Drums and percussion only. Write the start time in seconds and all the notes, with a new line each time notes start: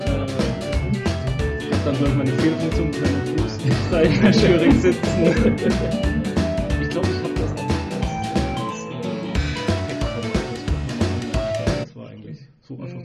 0.06 kick, closed hi-hat
0.28 snare, closed hi-hat
0.39 snare, closed hi-hat
0.61 snare, closed hi-hat
0.72 kick, snare, closed hi-hat
0.93 closed hi-hat
1.06 snare, closed hi-hat
1.27 kick, closed hi-hat
1.39 kick, closed hi-hat
1.60 closed hi-hat
1.72 snare, closed hi-hat
1.94 snare, closed hi-hat
2.06 kick, closed hi-hat
2.26 closed hi-hat
2.39 snare, closed hi-hat
2.60 snare, closed hi-hat
2.71 kick, closed hi-hat
2.93 snare, closed hi-hat
3.05 snare, closed hi-hat
3.26 closed hi-hat
3.38 kick, snare, closed hi-hat
3.59 closed hi-hat
3.71 snare, closed hi-hat
3.92 kick, closed hi-hat
4.04 kick, closed hi-hat
4.25 closed hi-hat
4.38 snare, closed hi-hat
4.58 closed hi-hat
4.71 kick, snare, closed hi-hat
4.92 closed hi-hat
5.03 snare, closed hi-hat
5.25 snare, closed hi-hat
5.37 kick, closed hi-hat
5.58 closed hi-hat
5.70 snare, closed hi-hat
5.91 closed hi-hat
6.03 kick, closed hi-hat
6.24 closed hi-hat
6.37 snare, closed hi-hat
6.57 kick, closed hi-hat
6.70 kick, closed hi-hat
6.91 closed hi-hat
7.03 snare, closed hi-hat
7.25 closed hi-hat
7.36 kick, snare, closed hi-hat
7.57 closed hi-hat
7.70 snare, closed hi-hat
7.91 snare, closed hi-hat
8.03 kick, closed hi-hat
8.23 snare, closed hi-hat
8.36 snare, closed hi-hat
8.57 closed hi-hat
9.35 kick, crash
9.56 snare, ride
9.68 snare, ride
9.89 snare, ride
10.01 kick, snare, ride
10.23 snare, ride
10.35 kick, snare, ride
10.55 ride
10.68 kick, ride
10.89 snare, ride
11.01 snare, ride
11.22 ride
11.34 kick, snare, ride
11.54 ride
11.67 kick, snare, ride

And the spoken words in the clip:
Äh, Genau, stimmt. es gab dann, glaube ich, mal eine Fehlfunktion, wo dann nur Bösewichter in der Jury sitzen. genau. Ich glaube, ich habe das auch noch als, äh, als äh, äh, Textformate. Das könnten wir mal online stellen. Ja, das war eigentlich so einfach Mhm.